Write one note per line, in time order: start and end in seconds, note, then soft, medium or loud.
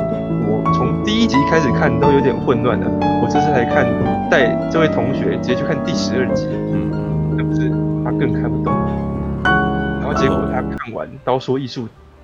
0.00 0.67 E5 medium
0.11 0.28 A3 soft
0.11 0.29 C#4 soft
0.30 0.60 E3 soft
0.48 0.66 A3 soft
0.48 0.65 C#4 soft
0.66 0.96 E2 soft
0.66 1.35 C#6 medium
0.85 1.00 A3 soft
0.85 1.01 C#4 soft
1.03 1.30 E3 soft
1.21 1.51 A3 soft
1.21 1.51 C#4 soft
1.34 2.03 B5 loud
1.53 1.68 A3 soft
1.53 1.68 C#4 soft
1.69 1.97 E2 soft
1.87 2.02 A3 soft
1.87 2.02 C#4 soft
2.03 2.21 F#1 medium
2.03 3.06 A5 medium
2.20 2.36 A3 soft
2.20 2.37 D4 soft
2.37 2.65 D3 soft
2.53 2.70 A3 soft
2.53 2.71 D4 soft
2.71 2.99 F#2 soft
2.86 3.03 A3 soft
2.86 3.03 D4 medium
3.02 3.32 D3 soft
3.02 3.38 G#5 loud
3.22 3.53 A3 soft
3.22 3.53 D4 medium
3.35 3.72 F#5 medium
3.56 3.72 A3 soft
3.56 3.72 D4 soft
3.71 4.01 F#2 soft
3.71 4.07 D5 medium
3.91 4.07 A3 soft
3.91 4.07 D4 soft
4.01 4.21 G1 medium
4.06 4.42 G5 medium
4.24 4.41 A#3 soft
4.24 4.41 C#4 soft
4.40 4.72 E3 soft
4.40 4.77 E5 medium
4.59 4.76 A#3 soft
4.59 4.76 C#4 soft
4.75 5.07 G2 soft
4.75 5.50 D#5 medium
4.96 5.13 A#3 soft
4.96 5.13 C#4 soft
5.14 5.44 E3 soft
5.33 5.67 A#3 soft
5.33 5.67 C#4 soft
5.49 6.28 C#5 medium
5.73 5.89 A#3 soft
5.73 5.89 C#4 soft
5.93 6.23 G2 soft
6.13 6.29 A#3 soft
6.13 6.30 C#4 soft
6.29 6.50 G#1 soft
6.29 7.88 C5 medium
6.51 6.68 G#3 soft
6.51 6.68 D#4 soft
6.69 7.01 D#3 soft
6.90 7.07 G#3 soft
6.90 7.08 D#4 soft
7.09 7.41 D#2 soft
7.30 7.47 G#3 soft
7.30 7.48 D#4 soft
7.49 7.81 D#3 soft
7.70 8.05 G#3 soft
7.70 8.05 D#4 soft
8.09 8.27 G#3 soft
8.09 8.27 D#4 soft
8.28 8.59 D#2 soft
8.50 8.66 G#3 soft
8.50 8.66 D#4 soft
8.67 10.78 C#1 soft
8.67 10.78 C#2 medium
8.67 9.43 C#5 medium
8.67 9.43 G#5 medium
8.67 9.45 C#6 medium
9.45 10.14 E3 soft
9.45 10.14 G#3 soft
9.45 10.15 C#4 soft
9.45 10.07 F#5 medium
9.45 10.07 C#6 medium
9.45 10.10 F#6 loud
10.11 10.18 F#6 medium
10.16 10.78 E3 soft
10.16 10.78 G#3 soft
10.16 10.78 C#4 soft
10.16 10.78 E5 medium
10.16 10.78 C#6 medium
10.16 10.78 E6 medium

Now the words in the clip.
我从第一集开始看都有点混乱了。我这次还看。带这位同学直接去看第十二集，嗯嗯嗯，那不是他更看不懂啊，嗯，然后结果他看完《刀说艺术》